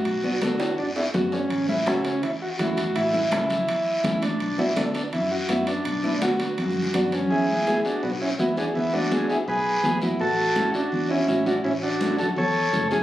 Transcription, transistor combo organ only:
\new Staff \with { instrumentName = "Transistor combo organ" } { \time 4/4 \key a \major \tempo 4 = 166 fis'4 fis'4 d'8 e'8 fis'8 cis'8~ | cis'8 e'8 cis'8 cis'8 e'8 fis'8 fis'4 | e'4 e'2~ e'8 d'8~ | d'8 e'8 d'8 d'8 e'8 fis'8 e'8 d'8~ |
d'4 fis'2~ fis'8 cis'8 | <e' gis'>4. <d' fis'>8 <b fis'>8 <cis' e'>8 <b e'>8 <d' fis'>8 | <b e'>8 <d' fis'>4 <e' gis'>8 <gis' b'>4. r8 | <fis' a'>4. <d' fis'>4 <cis' e'>8 <cis' e'>8 <d' fis'>8 |
<cis' e'>8 <d' fis'>4 <fis' a'>8 <a' cis''>4. r8 | }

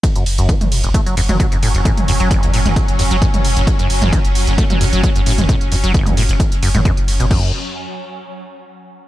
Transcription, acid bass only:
\new Staff \with { instrumentName = "Acid bass" } { \clef bass \time 4/4 \key fis \minor \tempo 4 = 132 r16 fis,16 r16 fis,16 fis16 r8 fis,,16 a16 fis16 eis,16 fis16 fis16 fis,16 a,16 fis,,16 | a,16 r16 eis,16 fis16 fis,,16 eis,16 a,16 fis,,16 r8 eis,16 fis16 fis,16 r8 fis,,16 | r16 fis,16 r16 fis,16 fis16 r8 fis,,16 a16 fis16 eis,16 fis16 r16 fis,16 a,16 fis,,16 | a,16 r16 eis,16 fis16 fis,,16 eis,16 a,16 fis,,16 r8 fis,16 a,16 fis,16 r8 b,16 |
fis,8 r2. r8 | }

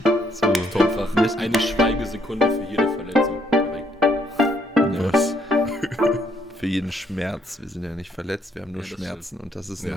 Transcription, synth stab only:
\new Staff \with { instrumentName = "Synth stab" } { \time 4/4 \key d \minor \tempo 4 = 121 <a e' f' d''>8 r16 <a e' f' d''>8 r16 <a e' f' d''>8 r16 <a e' f' f''>8 r16 <a e' f' d''>8 <bes d' g' d''>8~ | <bes d' g' d''>8 r16 <bes d' g' d''>8 r16 <bes d' g' a'>8 r16 <bes d' g' c''>8 r16 <bes d' g' d''>8 r8 | <bes d' g' d''>8 r16 <bes d' g' f''>8 r16 <bes d' g' e''>8 r16 <bes d' g' d''>8 r16 <bes d' g' d''>8 r8 | <a e' f' d''>1~ |
<a e' f' d''>1 | }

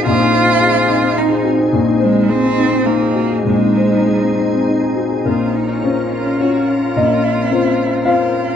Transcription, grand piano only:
\new Staff \with { instrumentName = "Grand piano" } { \time 3/4 \key bes \minor \tempo 4 = 107 << { r2. | r2. | r2. | bes'2 r4 |
ees''2 f''4 | } \\ { <bes,, aes'>16 ees'16 c''16 ees'16 aes'16 c'16 ees'16 c'16 ees'16 aes'16 ges'16 aes'16 | bes,,16 ees'16 c''16 ees'16 aes'16 c'16 ees'16 c'16 ees'16 aes'16 ges'16 aes'16 | bes,,16 ees'16 c''16 ees'16 aes'16 c'16 ees'16 c'16 ees'16 aes'16 ges'16 aes'16 | bes,,4 <des' f' c''>4 <des' f' des''>4 |
bes,,4 <c' f' c''>4 <c' f' c''>4 | } >> }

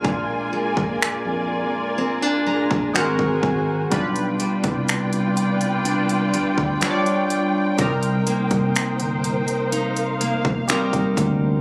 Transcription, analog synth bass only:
\new Staff \with { instrumentName = "Analog synth bass" } { \clef bass \time 4/4 \key g \phrygian \tempo 4 = 62 bes,,8 r16 bes,,16 f,16 f,8 r8. bes,,16 bes,,16 aes,,8 aes,,8 | b,,8 r16 c,4.~ c,16 d,16 d,16 r4 | c,8 r16 c,16 g,,16 g,,8 r8. f,,16 f,,16 r8 d,8 | }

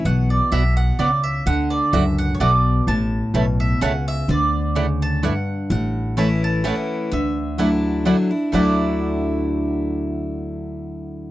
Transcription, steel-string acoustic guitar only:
\new Staff \with { instrumentName = "Steel-string acoustic guitar" } { \clef bass \time 3/4 \key d \major \tempo 4 = 127 << { r2. | r2. | r2. | r2. |
r4 <e a cis' e'>4 <e a cis' e'>4 | r4 <fis a d' e'>4 <fis a d' e'>8 <d' e'>8 | <d fis a d' e'>2.~ | <d fis a d' e'>2. | } \\ { b,4 b,4 cis4 | d4 fis,4 b,4 | a,4 b,4 cis4 | d4 cis4 g,4 |
a,2 r4 | d2 r4 | r2. | r2. | } >> }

